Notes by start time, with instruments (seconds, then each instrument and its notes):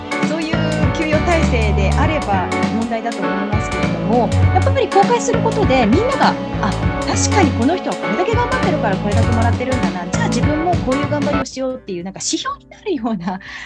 Already playing: string section A3 B3 D4
0.11 clean electric guitar D4 F#4 A4 C#5, closed hi-hat
0.23 snare
0.42 closed hi-hat
0.53 slap bass A1
0.72 closed hi-hat
0.83 slap bass B1, clean electric guitar D4 F#4 A4 C#5, kick
1.02 closed hi-hat
1.12 analog synth bass D2, clean electric guitar D4 F#4 A4 D5, kick, snare
1.31 clean electric guitar D4 F#4 A4 D5, closed hi-hat
1.43 snare
1.62 closed hi-hat
1.92 closed hi-hat
2.03 analog synth bass B1, string section C#4, clean electric guitar D4 F#4 A4 C#5, kick
2.22 closed hi-hat
2.33 slap bass F#2
2.52 clean electric guitar D4 F#4 A4 C#5, closed hi-hat
2.63 snare
2.82 closed hi-hat
3.12 closed hi-hat
3.22 clean electric guitar D4 F#4 A4 C#5
3.52 clean electric guitar D4 F#4 A4 D5, kick
3.71 analog synth bass B1, clean electric guitar D4 F#4 A4 D5, closed hi-hat
3.83 slap bass A1, snare
4.13 snare
4.32 analog synth bass F#2, closed hi-hat
4.42 clean electric guitar D4 F#4 A4 C#5, kick
4.62 closed hi-hat
4.92 clean electric guitar D4 F#4 A4 C#5, closed hi-hat
5.03 snare
5.33 slap bass A1
5.52 closed hi-hat
5.62 analog synth bass B1, clean electric guitar D4 F#4 A4 C#5, kick
5.82 slap bass B1
5.92 slap bass B1, clean electric guitar D4 F#4 A4 D5, kick, snare
6.11 clean electric guitar D4 F#4 A4 D5, closed hi-hat
6.23 snare
6.53 analog synth bass A1
6.72 closed hi-hat
6.82 analog synth bass B1, clean electric guitar D4 F#4 A4 C#5, kick
7.02 closed hi-hat
7.13 slap bass F#2
7.32 clean electric guitar D4 F#4 A4 C#5, closed hi-hat
7.43 snare
7.62 closed hi-hat
7.92 closed hi-hat
8.03 clean electric guitar D4 F#4 A4 C#5
8.33 clean electric guitar D4 F#4 A4 D5, kick
8.52 analog synth bass B1, clean electric guitar D4 F#4 A4 D5, closed hi-hat
8.63 slap bass A1, snare
8.93 snare
9.12 analog synth bass F#2, closed hi-hat
9.17 closed hi-hat
9.22 clean electric guitar D4 F#4 A4 C#5, kick, closed hi-hat
9.32 closed hi-hat
9.42 closed hi-hat
9.53 snare
9.71 clean electric guitar D4 F#4 A4 C#5, kick, closed hi-hat
9.83 snare
10.13 slap bass A1
10.32 closed hi-hat
10.43 slap bass B1, clean electric guitar D4 F#4 A4 C#5, kick
10.73 kick, snare
10.92 clean electric guitar D4 F#4 A4 C#5, closed hi-hat
11.03 mid tom
11.22 snare
11.33 analog synth bass B1, clean electric guitar D4 F#4 A4 E5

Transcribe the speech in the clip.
そういう給与体制であれば問題だと思いますけれども、やっぱり公開することで、みんなが、あ確かにこの人はこれだけ頑張ってるからこれだけもらってるんだな、じゃあ自分もこういう頑張りをしようっていう、なんか指標になるような